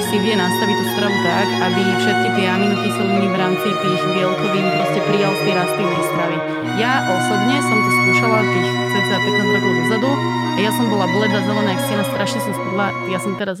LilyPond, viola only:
\new Staff \with { instrumentName = "Viola" } { \time 4/4 \key fis \major \tempo 4 = 72 fis'1 | fis'8 fis'4. gis'8 fis'8 eis'8 dis'8 | dis'8 eis'8 fis'2 gis'8 fis'8 | eis'8 dis'8 cis'2 eis'4 | }